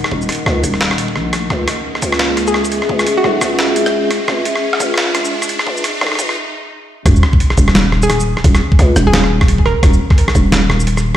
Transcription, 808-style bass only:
0.12 D#1
0.46 C#2
0.63 D#1
1.15 A#1
1.50 C#2
2.02 C#2
2.89 C#2
3.24 B1
3.41 C#2
4.28 C#2
4.80 C#2
5.67 C#2
6.01 B1
6.19 C#2
7.06 D#1
7.58 D#1
8.44 D#1
8.79 C#2
8.96 D#1
9.83 D#1
10.35 D#1

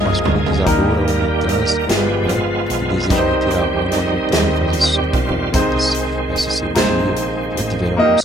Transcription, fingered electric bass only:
Already playing: C2
0.27 D2
0.67 D#2
1.89 G1
2.70 B1
3.10 C2
4.33 D#2
5.14 B1
5.54 C2
6.76 A#1
7.58 A1

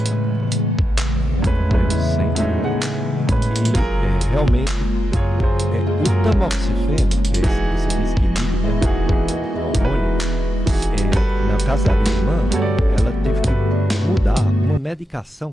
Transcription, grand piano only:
Already playing: A2 G#3 C#4 B4
1.42 A2 G#3 C#4
1.47 B4
1.69 A2 G#3 C#4
1.74 B4
2.35 A2 G#3 C#4 E5
2.40 D#4
2.64 F#5
2.84 G#5
3.27 A2 G#3 C#4 B5
3.32 B4
3.74 F#3 F4 G#4
3.78 A#4
5.12 F#3 F4 G#4
5.17 C#5
5.39 F#3 F4 G#4
5.43 C5
6.04 F#3 F4 G#4
6.09 A#4
7.43 E3 D#4 F#4
7.47 G#4
8.81 E3 D#4 F#4
8.86 G#4
9.08 E3 D#4 F#4
9.13 G#4
9.73 E3 D#4 F#4
9.78 A#4
9.85 B4
10.66 E3 D#4 F#4
10.71 G#4
11.12 G3 F#4 A4
11.17 B4
11.85 G3 F#4 A4
11.90 B4
12.51 G3 F#4 A4
12.55 C#5
12.62 D5
13.43 G3 F#4 A4
13.47 B4

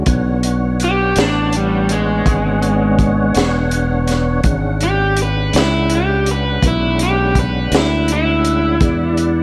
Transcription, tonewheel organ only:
0.07 B3 D4 C#5 F#5
4.46 G#3 C#4 D4 F#5
8.81 G#3 D4 D5 F#5

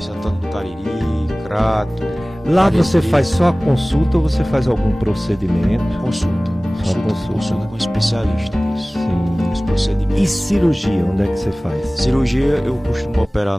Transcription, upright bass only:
Already playing: F2
0.27 F2
0.43 D#2
1.01 D#2
1.29 A#1
1.59 A#1
2.16 A#1
2.58 C2
2.74 F2
3.32 F2
3.60 C2
3.90 C2
4.48 C2
4.63 F1
4.76 G1
4.90 A1
5.05 A#1
5.63 A#1
5.91 F2
6.21 F2
6.79 F2
7.21 A#1
7.37 A1
7.95 A1
8.23 D#2
8.53 D2
9.10 A1
9.52 A1
9.68 G1
10.26 G1
10.54 D2
10.83 D2
11.41 D2
11.83 D2
11.99 G1
12.56 G1
12.85 D2
13.14 D2

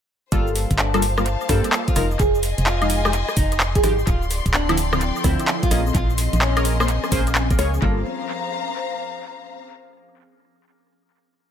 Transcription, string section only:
0.32 C5
0.45 F5
1.07 A5
1.96 D#5
2.18 G#5
2.32 C6
4.07 D5
4.82 G5
5.71 D#5
6.40 G#5
7.82 C5
7.91 F5
7.99 A#5

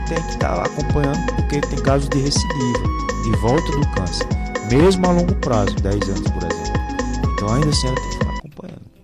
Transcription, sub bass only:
Already playing: G#1
0.16 F#1
0.41 G#1
0.80 G#1
1.14 G#1
1.53 G#1
1.87 G#1
2.12 F#1
2.36 G#1
2.75 G#1
3.09 G#1
3.48 G#1
3.82 G#1
4.06 F#1
4.31 G#1
4.69 G#1
5.04 G#1
5.43 G#1
5.77 G#1
6.02 F#1
6.26 G#1
6.65 G#1
6.99 G#1
7.38 G#1
7.72 G#1
7.97 F#1
8.21 G#1

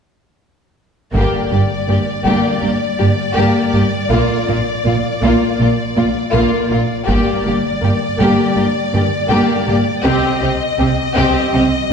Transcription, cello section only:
1.14 G2
1.51 G2
1.88 G2
2.25 G2
2.62 G2
3.00 G2
3.37 G2
3.74 G2
4.11 A#2
4.48 A#2
4.85 A#2
5.23 A#2
5.59 A#2
5.97 A#2
6.34 A#2
6.71 A#2
7.08 G2
7.45 G2
7.82 G2
8.20 G2
8.56 G2
8.93 G2
9.30 G2
9.68 G2
10.05 C3
10.42 C3
10.79 C3
11.16 C3
11.53 C3

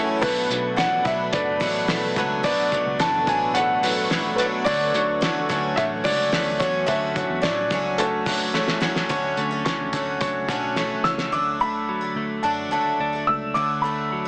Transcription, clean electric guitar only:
Already playing: F#2 E3 A3 C#4
0.23 B2
0.51 F#3
0.78 D4
1.06 F#3
1.34 A3
1.62 F#3
1.89 A3
2.17 F#3
2.44 B2
2.72 F#3
3.00 D4
3.28 F#3
3.55 A3
3.83 F#3
4.10 A3
4.38 F#3
4.66 D3
4.94 F#3
5.50 F#3
5.78 A3
6.05 F#3
6.33 A3
6.61 F#3
7.16 F#3
7.72 F#3
7.99 A3
8.27 F#3
8.54 A3
8.82 F#3
9.09 D3 C#4
9.37 A3
9.66 C#4
9.94 A3
10.22 F#3
10.49 C#4
10.77 A3
11.05 C#4
11.33 D3
11.61 A3
11.89 F#3
12.16 A3
12.44 D4
12.73 A3
13.01 D4
13.28 A3
13.56 D3
13.84 A3
14.12 F#3

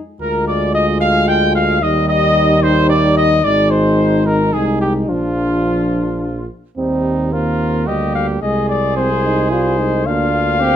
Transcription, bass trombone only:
0.20 D2
1.82 D#2
3.44 G#1
4.54 C2
5.09 A#1
6.78 D#2
7.87 D2
8.42 C2
10.06 D2

